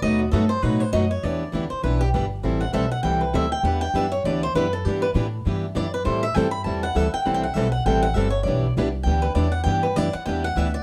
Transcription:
X:1
M:4/4
L:1/8
Q:"Swing" 1/4=199
K:Em
V:1 name="Steel-string acoustic guitar"
^d F A c B c d ^c | d3 c B G z2 | z f e f g B e g | f g e ^c d =c B A |
G B z4 d B | c e g b a f e g | (3f g f e f g f e ^c | d2 z2 g B d f |
g B d f g f e d |]
V:2 name="Steel-string acoustic guitar"
[B,,F,A,^DFB] z [B,,F,A,DFB] z [B,,F,A,DFB] z [B,,F,A,DFB] z | [E,G,DEB] z [E,G,DEB] z [E,G,DEB] z [E,G,DEB] z | [E,G,CEA] z [E,G,CEA] z [E,G,CEA] z [E,G,CEA] z | [E,G,DEB] z [E,G,DEB] z [E,G,DEB] z [E,G,DEB] z |
[E,G,DEB] z [E,G,DEB] z [E,G,DEB] z [E,G,DEB] z | [E,G,CEA] z [E,G,CEA] z [E,G,CEA] z [E,G,CEA] z | [E,G,CEA] z [E,G,CEA] z [E,G,CEA] z [E,G,CEA] z | [E,G,DEB] z [E,G,DEB] z [E,G,DEB] z [E,G,DEB] z |
[E,G,DEB] z [E,G,DEB] z [E,G,DEB] z [E,G,DEB] z |]
V:3 name="Steel-string acoustic guitar"
[B,,F,A,^DF] z [B,,F,A,DF] z [B,,F,A,DF] z [B,,F,A,DF] z | [E,B,DG] z [E,B,DG] z [E,B,DG] z [E,B,DG] z | [E,G,CEA] z [E,G,CEA] z [E,G,CEA] z [E,G,CEA] z | [E,B,DG] z [E,B,DG] z [E,B,DG] z [E,B,DG] z |
[E,B,DG] z [E,B,DG] z [E,B,DG] z [E,B,DG] z | [E,G,CEA] z [E,G,CEA] z [E,G,CEA] z [E,G,CEA] z | [E,G,CEA] z [E,G,CEA] z [E,G,CEA] z [E,G,CEA] z | [E,B,DG] z [E,B,DG] z [E,B,DG] z [E,B,DG] z |
[E,B,DG] z [E,B,DG] z [E,B,DG] z [E,B,DG] z |]
V:4 name="Upright bass" clef=bass
^D,,2 G,,2 A,,2 F,,2 | E,,2 D,, z B,,,2 G,,,2 | A,,,2 B,,,2 C,,2 D,,2 | E,,2 F,,2 D,,2 F,,2 |
G,,2 A,,2 G,,2 F,,2 | A,,2 G,,2 E,,2 D,, z | C,,2 B,,,2 A,,,2 G,,,2 | B,,,2 C,,2 D,,2 E,,2 |
G,,2 F,, z E,,2 D,,2 |]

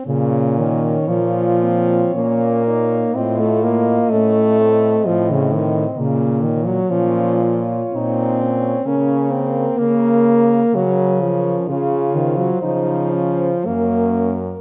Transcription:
X:1
M:3/4
L:1/16
Q:1/4=62
K:Bbm
V:1 name="French horn"
z2 d4 d4 d2 | e2 e4 e4 e2 | z2 d4 d4 d2 | B2 B4 B4 B2 |
z2 c4 c2 B2 B2 |]
V:2 name="French horn"
D4 B,2 C2 D2 E2 | F4 D2 C6 | B,2 z2 D2 F2 E2 D2 | B,8 D4 |
F4 E2 D2 D2 z2 |]
V:3 name="French horn" clef=bass
D,2 E,2 F,4 B,4 | C =A, B,2 A,4 F, D, E,2 | D,2 E, G, F,3 z C4 | D2 C2 B,4 G,2 F,2 |
D,2 E, G, F,4 B,3 z |]
V:4 name="French horn" clef=bass
B,,4 B,,4 B,,4 | =A,,4 A,,4 A,,4 | B,,4 B,,4 B,,4 | D,4 D,4 D,4 |
D,4 D,4 G,,4 |]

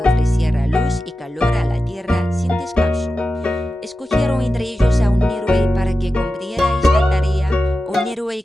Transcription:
X:1
M:4/4
L:1/8
Q:"Swing" 1/4=88
K:Ebm
V:1 name="Resonator guitar played with a steel bar"
z8 | z8 | [K:F#] z3 [Ec] [Af]3 [Ge] |]
V:2 name="Ukulele"
[GBeg]2 [GBeg]2 [FB=df]2 [FBdf] [FBf] | [GBde] [GBe] [GBde]2 [GBde]2 [GBde] [GBe] | [K:F#] [EFAc]2 [EAc]2 [FAc]2 [FAc] [EFc] |]
V:3 name="Upright bass" clef=bass
B,,,4 B,,,2 F,,2 | E,,4 B,,,2 B,,,2 | [K:F#] F,,,3 C,, C,,4 |]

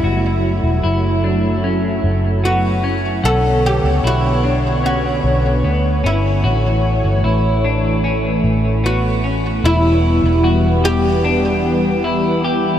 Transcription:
X:1
M:4/4
L:1/16
Q:1/4=75
K:Edor
V:1 name="Oud"
E6 z6 F4 | A2 G2 F4 F6 E2- | E6 z6 F4 | E6 G8- G2 |]
V:2 name="Clean electric guitar"
F4 E2 D2 C4 B,2 C2 | f4 E2 D2 C4 B,2 C2 | F4 E2 D2 C4 B,2 C2 | E4 F2 G2 D4 E2 G2 |]
V:3 name="Analog synth pad"
[F,A,E]16 | [D,B,c]16 | [E,A,c]16 | [E,G,B,]16 |]
V:4 name="Fingered electric bass" clef=bass
F,,,3 E,,, F,,,6 F,,,6 | B,,,3 C,, B,,,6 B,,,2 D,,2 G,,,2 | A,,,3 G,,, A,,,6 A,,,6 | E,,,3 E,,,12- E,,, |]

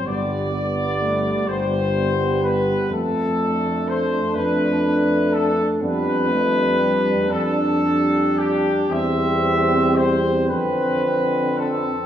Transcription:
X:1
M:6/8
L:1/8
Q:3/8=41
K:G
V:1 name="Trumpet section"
d3 c2 B | [K:Ddor] A2 c B2 A | B3 A2 G | e2 c B2 A |]
V:2 name="Flugelhorn"
B, B,3 B,2 | [K:Ddor] z D3 D2 | D D3 D2 | C3 C3 |]
V:3 name="Euphonium"
G, B, A, G,3 | [K:Ddor] A,3 D3 | B, A, G, D2 z | C6 |]
V:4 name="Euphonium" clef=bass
G, G,3 G,2 | [K:Ddor] z A,3 A,2 | G, G,3 G,2 | G,3 D,3 |]
V:5 name="Tuba" clef=bass
G,,,3 G,,,3 | [K:Ddor] F,,3 F,,3 | F,,3 F,,3 | E,,3 F,,3 |]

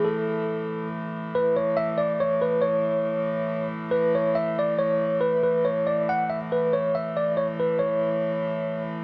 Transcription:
X:1
M:3/4
L:1/8
Q:1/4=140
K:A
V:1 name="Tine electric piano"
A4 z2 | B c e d c B | c4- c z | B c e d c2 |
B B c d f e | B c e d c B | c4- c z |]
V:2 name="Hurdy-gurdy" clef=bass
[A,,E,]6 | [A,,E,]6- | [A,,E,]6- | [A,,E,]6- |
[A,,E,]6 | [A,,E,]6- | [A,,E,]6 |]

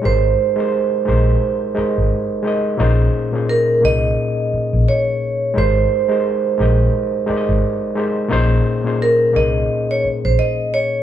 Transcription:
X:1
M:4/4
L:1/16
Q:"Swing 16ths" 1/4=87
K:Bbdor
V:1 name="Vibraphone"
c12- c2 z2 | z4 B2 e6 d4 | c12- c2 z2 | z4 B2 e3 d2 c e2 d2 |]
V:2 name="Reed electric piano"
[A,EGBc]3 [A,EGBc]3 [A,EGBc]4 [A,EGBe]4 [A,EGBe]2 | [B,,B,DEAc]3 [B,,B,DEAe]3 [B,,B,DEAB]6- [B,,B,DEAB] z3 | [A,EGBc]3 [A,EGBc]3 [A,EGBe]4 [A,EGB=de]4 [A,EGBc]2 | [B,,B,DEAc]3 [B,,B,DEAc]3 [B,,B,DEAB]6- [B,,B,DEAB] z3 |]
V:3 name="Fingered electric bass" clef=bass
A,,,2 z4 B,,,2 z3 A,,, z4 | B,,,2 z4 C,,2 z3 B,,, z4 | A,,,2 z4 B,,,2 z3 A,,, z4 | B,,,2 z4 C,,2 z3 B,,, z4 |]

